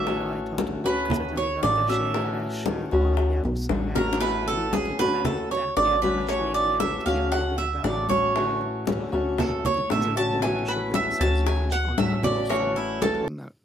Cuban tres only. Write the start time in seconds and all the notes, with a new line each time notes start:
Already playing: E5
0.86 B4
1.37 C#5
1.63 D5
1.90 E5
3.96 A#4
4.20 B4
4.48 A4
4.73 G#4
4.99 B4
5.25 A4
5.51 C#5
5.77 D5
6.02 B4
6.29 C#5
6.54 D5
6.80 E5
7.06 F5
7.32 F#5
7.58 E5
7.84 D5
8.09 C#5
9.40 A4
9.66 C#5
9.91 E5
10.17 A5
10.42 G#5
10.68 B4
10.95 E5
11.21 A5
11.46 G#5
11.72 F#5
11.98 E5
12.24 D5
12.50 C#5
12.76 E4
13.02 A4